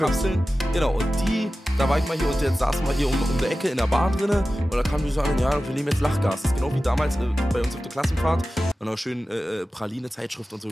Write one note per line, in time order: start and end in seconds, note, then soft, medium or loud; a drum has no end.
0.07 0.17 F1 medium
0.07 0.40 F3 medium
0.07 0.40 A3 medium
0.07 0.40 C4 medium
0.07 0.40 E4 medium
0.07 closed hi-hat medium
0.21 0.30 F1 medium
0.21 closed hi-hat medium
0.34 0.43 F2 medium
0.47 1.30 F1 medium
0.47 closed hi-hat soft
0.60 0.85 F3 medium
0.60 0.85 A3 medium
0.60 0.85 C4 medium
0.60 0.85 E4 medium
0.60 finger snap loud
0.60 closed hi-hat medium
0.73 closed hi-hat soft
1.00 1.49 F3 medium
1.00 1.49 A3 medium
1.00 1.49 C4 medium
1.00 1.49 E4 loud
1.00 closed hi-hat medium
1.13 closed hi-hat medium
1.27 finger snap medium
1.27 closed hi-hat soft
1.53 closed hi-hat medium
1.66 2.03 C2 medium
1.66 finger snap loud
1.66 closed hi-hat medium
1.80 2.04 F3 medium
1.80 2.04 A3 medium
1.80 2.04 C4 medium
1.80 2.04 E4 medium
1.80 closed hi-hat medium
2.07 closed hi-hat soft
2.19 2.29 F1 medium
2.19 2.52 F3 medium
2.19 2.52 A3 medium
2.19 2.52 C4 medium
2.19 2.52 E4 medium
2.19 closed hi-hat medium
2.33 2.42 F1 medium
2.33 closed hi-hat medium
2.46 2.55 F2 medium
2.59 3.42 F1 medium
2.59 closed hi-hat soft
2.73 2.97 F3 medium
2.73 2.97 A3 medium
2.73 2.97 C4 medium
2.73 2.97 F4 medium
2.73 finger snap loud
2.73 closed hi-hat medium
2.86 closed hi-hat medium
3.12 3.61 F3 medium
3.12 3.61 A3 medium
3.12 3.61 C4 medium
3.12 3.62 E4 loud
3.12 closed hi-hat medium
3.26 closed hi-hat medium
3.39 finger snap medium
3.39 closed hi-hat soft
3.66 closed hi-hat medium
3.79 4.16 C2 medium
3.79 finger snap loud
3.79 closed hi-hat medium
3.92 4.17 F3 medium
3.92 4.17 A3 medium
3.92 4.17 C4 medium
3.92 4.17 G4 medium
3.92 closed hi-hat medium
4.19 closed hi-hat soft
4.32 4.41 E1 loud
4.32 4.64 G3 medium
4.32 4.65 A3 medium
4.32 4.65 C4 medium
4.32 4.65 E4 medium
4.32 kick loud
4.32 closed hi-hat medium
4.45 4.54 E1 medium
4.45 closed hi-hat medium
4.58 4.68 E2 medium
4.72 5.54 E1 medium
4.72 closed hi-hat soft
4.85 5.09 G3 medium
4.85 5.10 A3 medium
4.85 5.10 C4 medium
4.85 5.10 D4 medium
4.85 finger snap loud
4.85 kick loud
4.85 closed hi-hat medium
4.98 closed hi-hat medium
5.25 5.74 G3 medium
5.25 5.74 A3 medium
5.25 5.74 C4 medium
5.25 5.74 E4 loud
5.25 closed hi-hat medium
5.38 kick loud
5.38 closed hi-hat medium
5.52 finger snap medium
5.52 closed hi-hat soft
5.78 closed hi-hat medium
5.91 6.28 G2 loud
5.91 finger snap loud
5.91 kick loud
5.91 closed hi-hat medium
6.04 6.29 G3 medium
6.04 6.29 A3 medium
6.04 6.29 C4 medium
6.04 6.29 E4 loud
6.04 closed hi-hat medium
6.31 closed hi-hat soft
6.44 6.54 C2 loud
6.44 6.77 G3 medium
6.44 6.77 A#3 medium
6.44 6.77 C4 medium
6.44 6.77 F4 medium
6.44 kick loud
6.44 closed hi-hat medium
6.58 6.67 C2 medium
6.58 closed hi-hat medium
6.71 6.80 C3 medium
6.84 7.67 C2 medium
6.84 closed hi-hat soft
6.97 7.22 G3 medium
6.97 7.22 A#3 medium
6.97 7.22 C4 medium
6.97 7.22 D4 medium
6.97 finger snap loud
6.97 kick loud
6.97 closed hi-hat medium
7.11 closed hi-hat soft
7.37 7.86 G3 medium
7.37 7.86 A#3 medium
7.37 7.86 C4 medium
7.37 7.86 F4 loud
7.37 closed hi-hat medium
7.51 kick loud
7.51 closed hi-hat medium
7.64 finger snap medium
7.64 closed hi-hat soft
7.91 closed hi-hat medium
8.03 8.41 E2 medium
8.03 finger snap loud
8.03 kick loud
8.03 closed hi-hat medium
8.17 8.41 G3 medium
8.17 8.41 A#3 medium
8.17 8.41 C4 medium
8.17 8.42 F4 loud
8.17 closed hi-hat medium
8.44 closed hi-hat soft
8.57 8.72 F2 loud
8.57 8.72 F3 medium
8.57 8.72 A3 medium
8.57 8.72 C4 medium
8.57 8.72 E4 medium
8.57 8.72 A4 medium
8.57 8.72 C5 medium
8.57 8.72 E5 medium
8.57 8.72 A5 medium
8.57 snare soft
8.57 closed hi-hat medium
8.57 crash medium
8.57 riser medium